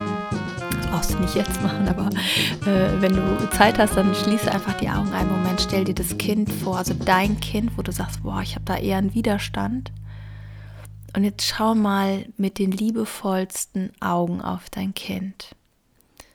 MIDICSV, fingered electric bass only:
0, 0, Header, 1, 3, 480
1, 0, Start_track
1, 0, Tempo, 512383
1, 1027, Time_signature, 4, 2, 24, 8
1, 13763, End_track
2, 0, Start_track
2, 0, Title_t, "Fingered electric bass"
2, 0, Program_c, 0, 33
2, 0, Note_on_c, 0, 44, 91
2, 122, Note_off_c, 0, 44, 0
2, 297, Note_on_c, 0, 44, 84
2, 391, Note_off_c, 0, 44, 0
2, 665, Note_on_c, 0, 39, 100
2, 847, Note_off_c, 0, 39, 0
2, 1025, Note_on_c, 0, 44, 99
2, 1207, Note_off_c, 0, 44, 0
2, 1509, Note_on_c, 0, 44, 80
2, 1689, Note_off_c, 0, 44, 0
2, 1875, Note_on_c, 0, 44, 98
2, 2054, Note_off_c, 0, 44, 0
2, 2225, Note_on_c, 0, 44, 88
2, 2317, Note_off_c, 0, 44, 0
2, 2580, Note_on_c, 0, 39, 97
2, 2765, Note_off_c, 0, 39, 0
2, 2945, Note_on_c, 0, 44, 104
2, 3128, Note_off_c, 0, 44, 0
2, 3428, Note_on_c, 0, 44, 95
2, 3610, Note_off_c, 0, 44, 0
2, 3778, Note_on_c, 0, 44, 87
2, 3964, Note_off_c, 0, 44, 0
2, 4158, Note_on_c, 0, 44, 82
2, 4246, Note_off_c, 0, 44, 0
2, 4516, Note_on_c, 0, 39, 95
2, 4695, Note_off_c, 0, 39, 0
2, 4875, Note_on_c, 0, 44, 104
2, 5055, Note_off_c, 0, 44, 0
2, 5366, Note_on_c, 0, 44, 88
2, 5541, Note_off_c, 0, 44, 0
2, 5719, Note_on_c, 0, 44, 94
2, 5897, Note_off_c, 0, 44, 0
2, 6064, Note_on_c, 0, 44, 78
2, 6158, Note_off_c, 0, 44, 0
2, 6430, Note_on_c, 0, 39, 92
2, 6611, Note_off_c, 0, 39, 0
2, 6799, Note_on_c, 0, 32, 88
2, 11444, Note_off_c, 0, 32, 0
2, 13763, End_track
3, 0, Start_track
3, 0, Title_t, "Muted fingered electric bass strokes"
3, 178, Note_on_c, 9, 29, 37
3, 271, Note_off_c, 9, 29, 0
3, 552, Note_on_c, 9, 29, 42
3, 646, Note_off_c, 9, 29, 0
3, 909, Note_on_c, 9, 29, 43
3, 1002, Note_off_c, 9, 29, 0
3, 2116, Note_on_c, 9, 29, 41
3, 2210, Note_off_c, 9, 29, 0
3, 2456, Note_on_c, 9, 29, 41
3, 2550, Note_off_c, 9, 29, 0
3, 2826, Note_on_c, 9, 29, 38
3, 2920, Note_off_c, 9, 29, 0
3, 4029, Note_on_c, 9, 29, 38
3, 4123, Note_off_c, 9, 29, 0
3, 4403, Note_on_c, 9, 29, 42
3, 4497, Note_off_c, 9, 29, 0
3, 4764, Note_on_c, 9, 29, 36
3, 4858, Note_off_c, 9, 29, 0
3, 5962, Note_on_c, 9, 29, 35
3, 6056, Note_off_c, 9, 29, 0
3, 6324, Note_on_c, 9, 29, 39
3, 6418, Note_off_c, 9, 29, 0
3, 6682, Note_on_c, 9, 29, 41
3, 6776, Note_off_c, 9, 29, 0
3, 13763, End_track
0, 0, End_of_file